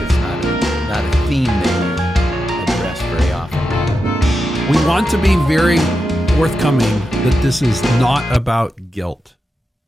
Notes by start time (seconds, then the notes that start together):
0.10 A#1 A#2 F3 G#3 D4, kick, ride
0.42 A#1 G#3 A#3 C4 D4 F4 G#4 A#4, ride
0.61 D2, snare, ride
0.94 D2 A#2 F3 G#3 D4, ride
1.12 D2, kick, ride
1.45 D2 A#2 F3 G#3 D4 G#5, ride
1.63 F2 D4 G#4 A#4 F5, snare, ride
1.82 C#5
1.96 F2 G#5, ride
2.15 A#1 A#2 F3 G#3 D4 F5, kick, ride
2.33 C#5
2.48 A#5, ride
2.67 A#1 F5, snare, ride
2.84 C#5
3.00 A#1 A#2 F3 G#3 D4 D5, ride
3.19 F1, kick, snare
3.51 F1 F2 D#3 A3 C4, high tom
3.70 F1 D#4 F4 A4, mid tom
3.87 mid tom
4.02 G#3 A#3 C4 D4 D#4 F4 A4
4.21 A#1 A#2 F3 G#3 D4, kick, crash
4.54 A#1 A#3 D4 F4 G#4, ride
4.73 D2 C#5, snare, ride
4.94 A#4
5.06 D2 A#2 F3 G#3 D4, ride
5.11 G#4
5.25 D2 F4, kick, ride
5.46 C#4
5.57 D2 A#2 F3 G#3 A#3 C4 D4 F4, ride
5.64 A#3
5.75 F2 A#3 D4 F4 G#4, snare, ride
5.81 G#3
5.99 G#3
6.09 F2, ride
6.28 A#1 A#2 F3 G#3 D4, kick, ride
6.60 G#3 A#3 C4 D4 F4, ride
6.79 A#1, snare, ride
7.12 A#1 A#2 F3 G#3 A#3 C4 D4 F4, ride
7.31 A#1, kick, ride
7.63 A#1 A#2 F3 G#3 D4, ride
7.82 A#1 A#3 D4 F4 G#4, snare, ride
8.14 A#3 D4 F4 G#4, ride
8.33 D#3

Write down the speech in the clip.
It's not a, not a theme that you address very often. We want to be very forthcoming that this is not about guilt.